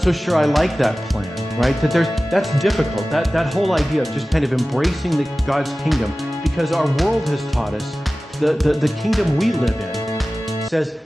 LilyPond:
<<
  \new Staff \with { instrumentName = "String section" } { \time 4/4 \key a \lydian \tempo 4 = 112 <a a' cis'' e''>1~ | <a a' cis'' e''>1 | <cis' e' gis'>1~ | <cis' e' gis'>1 |
<a a' cis'' e''>1 | }
  \new Staff \with { instrumentName = "Analog synth bass" } { \clef bass \time 4/4 \key a \lydian a,,16 r16 a,16 r16 a,,16 r16 a,16 a,16 a,,16 r16 a,16 a,16 a,,16 r16 a,16 r16 | a,,16 r16 a,16 r16 a,,16 r16 a,16 a,16 a,,16 r16 a,16 a,16 a,,16 r16 a,16 r16 | cis,16 r16 cis16 r16 cis,16 r16 cis16 cis16 cis,16 r16 cis16 cis16 cis,16 r16 cis16 r16 | cis,16 r16 cis16 r16 cis,16 r16 cis16 cis16 cis,16 r16 cis16 cis16 cis,16 r16 cis16 r16 |
a,,16 r16 a,16 r16 a,,16 r16 a,16 a,16 a,,16 r16 a,16 a,16 a,,16 r16 a,16 r16 | }
  \new DrumStaff \with { instrumentName = "Drums" } \drummode { \time 4/4 <hh bd>16 hh16 hh16 hh16 <hc hh bd>16 hh16 hh16 hh16 <hh bd>16 hh16 hh16 hh16 <hc hh bd>16 hh16 hh16 hh16 | <hh bd>16 hh16 hh16 hh16 <hc hh bd>16 hh16 hh16 hh16 <hh bd>16 hh16 hh16 hh16 <hc hh bd>16 hh16 hh16 hh16 | <hh bd>16 hh16 hh16 hh16 <hc hh bd>16 hh16 hh16 hh16 <hh bd>16 hh16 hh16 hh16 <hc hh bd>16 hh16 hh16 hh16 | <hh bd>16 hh16 hh16 hh16 <hc hh bd>16 hh16 hh16 hh16 <hh bd>16 hh16 hh16 hh16 <hc hh bd>16 hh16 hh16 hh16 |
<hh bd>16 hh16 hh16 hh16 <hc hh bd>16 hh16 hh16 hh16 <hh bd>16 hh16 hh16 hh16 <hc hh bd>16 hh16 hh16 hh16 | }
>>